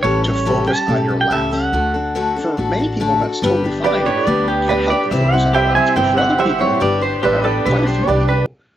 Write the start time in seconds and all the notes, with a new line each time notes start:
0.03 A1 A2 E3 G3 C#4 G4 A4 C#5
0.24 G3 C#4 G4 A4 C#5
0.45 A2 E3 G3 C#4 G4 A4
0.66 G3 C#4 G4 A4 A5
0.88 B1 G3 C#4 G4 A4
1.08 G3 C#4 G4 A4
1.21 G5
1.30 C#2 A2 E3 G3 C#4 G4 A4 E5
1.51 G3 C#4 G4 A4 F#5
1.73 D2 D3 A3 D4 F#4 A4
1.94 D4 F#4 A4
2.15 D3 A3 D4 F#4 A4
2.36 D4 F#4 A4
2.57 A1 A3 D4 F#4 A4
2.79 D4 F#4 A4
3.00 D3 A3 D4 F#4 A4
3.21 D4 F#4 A4
3.42 G1 G3 B3 D4 G4 B4
3.64 D4 G4 B4
3.83 G3 D4 G4 B4 D5
4.06 D4 G4 B4 C#5
4.26 D2 G3 D4 G4 B4 D5
4.48 D4 G4 B4
4.68 G3 D4 G4 B4 D5
4.90 D4 G4 B4 D5
5.11 C2 C3 E3 G3 C4 E4 C5 E5
5.32 G3 C4 E4 C5 F#5
5.53 G3 C4 E4 G4 B4 C5 D5 E5 G5
5.75 G3 C4 E4 C5 G#5
5.81 E5
5.96 G1 C3 E3 G3 C4 E4 C5 G5
6.17 G3 C4 E4 C5 F#5
6.38 G3 C4 E4 G4 C5 E5 F#5
6.59 G3 C4 E4 C5 C#5
6.80 G1 G3 B3 D4 G4 B4 D5
7.01 D4 G4 B4 C5
7.22 A1 G3 D4 G4 B4 C5 D5 E5
7.44 D4 G4 A4 B4
7.50 D5
7.66 B1 G3 D4 G4 B4
7.87 D4 G4 B4 C5
8.07 C2 G3 D4 G4 B4 D5
8.28 D4 G4 B4